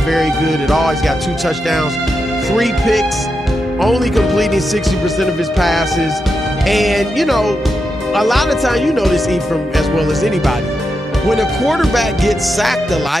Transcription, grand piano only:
0.00 0.99 G2 medium
0.00 0.99 D3 medium
0.00 0.33 A#3 medium
0.00 0.33 D4 medium
0.00 0.34 G4 medium
0.00 0.35 A#4 loud
0.00 1.04 C5 medium
0.33 0.63 A#3 medium
0.33 0.63 D4 medium
0.33 0.63 G4 medium
0.33 0.64 A#4 medium
0.67 0.97 A#3 medium
0.67 0.98 D4 medium
0.67 0.98 G4 medium
0.67 0.98 A#4 medium
1.02 3.78 F2 medium
1.02 3.78 C3 medium
1.02 1.62 C4 medium
1.02 1.62 F4 medium
1.02 1.62 G#4 medium
1.02 1.63 C5 medium
1.72 2.02 C4 medium
1.72 2.02 F4 medium
1.72 2.03 G#4 medium
1.72 2.03 C5 medium
2.07 2.37 C4 medium
2.07 2.37 F4 medium
2.07 2.37 G#4 medium
2.07 2.38 C5 medium
2.42 2.72 C4 medium
2.42 2.72 F4 medium
2.42 2.72 G#4 medium
2.42 2.73 A#4 loud
2.77 3.07 C4 medium
2.77 3.07 F4 medium
2.77 3.07 G#4 medium
2.77 3.08 C5 medium
3.11 3.41 C4 medium
3.11 3.42 F4 medium
3.11 3.42 G#4 medium
3.11 3.42 D#5 medium
3.46 3.76 C4 medium
3.46 3.77 F4 medium
3.46 3.77 G#4 medium
3.46 3.77 C5 medium
3.80 4.11 C4 medium
3.80 4.11 F4 medium
3.80 4.11 G#4 medium
3.80 4.12 C5 medium
4.16 6.57 D#2 medium
4.16 6.57 A#2 medium
4.16 4.46 D#4 loud
4.16 4.46 G4 medium
4.16 4.46 A#4 medium
4.16 4.47 D#5 loud
4.50 4.81 D#4 medium
4.50 4.81 G4 medium
4.50 4.81 A#4 medium
4.50 4.82 D#5 medium
4.86 5.16 D#4 medium
4.86 5.16 G4 medium
4.86 5.16 A#4 medium
4.86 5.17 D#5 medium
5.20 5.50 D#4 medium
5.20 5.51 G4 medium
5.20 5.51 A#4 medium
5.20 5.51 D#5 medium
5.55 5.85 D#4 medium
5.55 5.86 G4 medium
5.55 5.86 A#4 medium
5.55 5.86 D#5 loud
5.90 6.20 D#4 medium
5.90 6.21 G4 medium
5.90 6.21 A#4 medium
5.90 6.21 D#5 medium
6.25 6.55 D#4 medium
6.25 6.55 G4 medium
6.25 6.56 A#4 medium
6.25 6.56 D#5 medium
6.60 9.36 C2 medium
6.60 9.36 G2 medium
6.60 7.20 D#4 medium
6.60 7.20 G4 medium
6.60 7.20 C5 medium
6.60 7.21 D#5 medium
7.29 7.60 D#4 medium
7.29 7.60 G4 medium
7.29 7.60 C5 medium
7.29 7.61 D#5 medium
7.65 7.95 D#4 medium
7.65 7.95 G4 medium
7.65 7.95 C5 medium
7.65 7.96 D#5 medium
7.99 8.29 D#4 medium
7.99 8.30 G4 medium
7.99 8.30 C5 medium
7.99 8.30 D#5 medium
8.34 8.64 D#4 loud
8.34 8.65 G4 loud
8.34 8.65 C5 medium
8.34 8.65 D#5 loud
8.69 8.99 D#4 medium
8.69 9.00 G4 medium
8.69 9.00 C5 medium
8.69 9.00 D#5 medium
9.04 9.34 D#4 loud
9.04 9.35 G4 medium
9.04 9.35 C5 medium
9.04 9.35 D#5 loud
9.39 9.69 D#4 medium
9.39 9.69 G4 medium
9.39 9.70 C5 medium
9.39 9.70 D#5 medium
9.74 12.15 G2 medium
9.74 12.15 D3 medium
9.74 10.04 D4 loud
9.74 10.04 G4 loud
9.74 10.05 A#4 loud
9.74 10.05 D5 loud
10.09 10.39 D4 medium
10.09 10.39 G4 medium
10.09 10.39 A#4 medium
10.09 10.40 C5 medium
10.43 10.73 D4 medium
10.43 10.74 G4 medium
10.43 10.74 A#4 medium
10.43 10.74 D5 medium
10.78 11.08 D4 medium
10.78 11.08 G4 medium
10.78 11.09 A#4 medium
10.78 11.09 C5 medium
11.12 11.43 D4 medium
11.12 11.43 G4 medium
11.12 11.43 A#4 medium
11.12 11.44 D5 loud
11.47 11.78 D4 medium
11.47 11.78 G4 medium
11.47 11.78 A#4 medium
11.47 11.79 F5 medium
11.82 12.13 D4 medium
11.82 12.13 G4 medium
11.82 12.13 A#4 medium
11.82 12.14 D5 medium
12.17 13.08 F2 medium
12.17 13.08 C3 medium
12.17 12.77 F4 medium
12.17 12.78 G#4 medium
12.17 12.78 C5 medium
12.17 12.78 F5 medium
12.87 13.08 F4 medium
12.87 13.08 G#4 medium
12.87 13.08 C5 medium
12.87 13.08 F5 medium

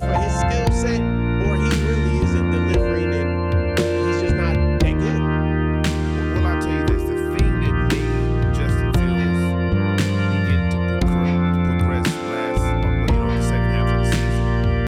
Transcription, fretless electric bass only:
0.00 0.63 C2 medium
0.67 1.41 A#1 medium
1.45 2.18 D2 medium
2.22 4.25 F2 medium
4.29 4.77 D2 medium
4.81 7.35 D#2 loud
7.39 8.91 A#1 medium
8.94 9.68 F2 loud
9.72 10.49 G2 medium
10.49 10.98 F2 medium
11.01 12.01 F2 loud
12.56 13.05 A1 medium
13.08 14.87 A#1 medium

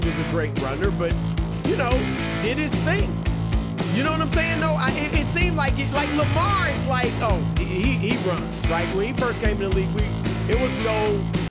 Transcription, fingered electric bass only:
0.03 0.44 A1 medium
0.56 0.77 A1 medium
0.84 1.04 A1 medium
1.11 1.31 A1 medium
1.38 1.58 A1 medium
1.65 1.85 A1 medium
1.91 2.12 C2 medium
2.19 2.39 A1 medium
2.46 2.66 A1 medium
2.73 2.93 A1 medium
2.99 3.20 A1 medium
3.26 3.67 A1 medium
3.80 4.01 A2 medium
4.07 4.27 A1 medium
4.34 4.75 A1 medium
4.88 5.08 A1 medium
5.15 5.35 A1 medium
5.41 5.62 A1 medium
5.68 5.89 A1 medium
5.95 6.15 D2 medium
6.21 6.42 E1 medium
6.49 6.69 A1 medium
6.75 6.96 A1 medium
7.03 7.23 A1 medium
7.30 7.50 A1 medium
7.57 7.97 A1 medium
8.10 8.31 A2 medium
8.37 8.58 A1 medium
8.64 9.05 A1 loud
9.17 9.38 A1 medium
9.45 9.65 A1 medium
9.72 9.92 A1 medium
9.99 10.19 A1 medium
10.25 10.46 A1 medium
10.53 10.73 C2 medium
10.79 11.00 A1 medium
11.06 11.27 A1 medium
11.34 11.48 A1 medium

